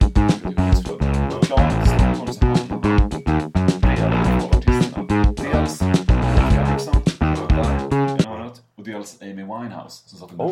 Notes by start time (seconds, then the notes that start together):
0.01 muted picked electric bass stroke, kick, closed hi-hat
0.15 G#2, kick, closed hi-hat
0.28 snare, closed hi-hat
0.45 muted picked electric bass stroke
0.58 F#2, open hi-hat
0.72 kick
0.86 muted picked electric bass stroke, closed hi-hat
1.01 C#2, snare
1.14 closed hi-hat
1.29 snare
1.42 snare, closed hi-hat
1.57 D#2, kick, snare
1.70 A1, closed hi-hat
1.85 A#1, kick
1.99 B1, kick, closed hi-hat
2.14 snare, closed hi-hat
2.27 muted picked electric bass stroke, closed hi-hat
2.42 B2, kick
2.55 snare, closed hi-hat
2.71 muted picked electric bass stroke
2.83 G#2, snare, closed hi-hat
2.98 kick
3.11 muted picked electric bass stroke, closed hi-hat
3.26 D#2, snare
3.40 closed hi-hat
3.55 F#2, snare
3.68 snare, closed hi-hat
3.83 B1, kick
3.96 A1, snare, closed hi-hat
4.11 A#1
4.24 B1, closed hi-hat
4.39 snare, closed hi-hat
4.53 muted picked electric bass stroke, kick, closed hi-hat
4.68 B2, kick
4.80 snare, closed hi-hat
4.97 muted picked electric bass stroke
5.10 G#2, closed hi-hat
5.24 kick
5.37 muted picked electric bass stroke, closed hi-hat
5.52 D#2, snare
5.65 closed hi-hat
5.81 F#2, snare
5.94 snare, closed hi-hat
6.09 B1, kick, snare
6.22 B1, open hi-hat
6.37 C2, kick
6.50 C#2, kick, closed hi-hat
6.65 snare, closed hi-hat
6.79 closed hi-hat
6.93 muted picked electric bass stroke, kick, closed hi-hat
7.06 snare, closed hi-hat
7.21 D#2
7.35 snare, closed hi-hat
7.50 D#2, kick
7.63 C#2, closed hi-hat
7.78 snare
7.91 C#3, closed hi-hat
8.07 snare
8.19 snare, closed hi-hat